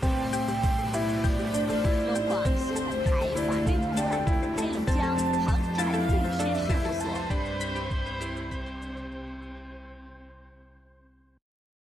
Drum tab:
SH |xxxxxxxxxxxxxxxx|xxxxxxxxxxxxxxxx|xxxxxxxxxxxxxxxx|xxxxxxxxxxxxxxxx|
BD |o---o---o---o---|o---o---o---o---|o---o---o---o---|o---o---o---o---|